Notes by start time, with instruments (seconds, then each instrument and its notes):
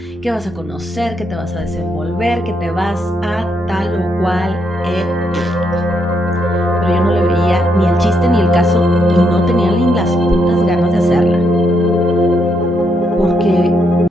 Already playing: synth drone F2 F3, ambient pad G#3 F4 C5 F5
4.23 synth texture C5
12.24 synth drone F2 F3, synth texture G#4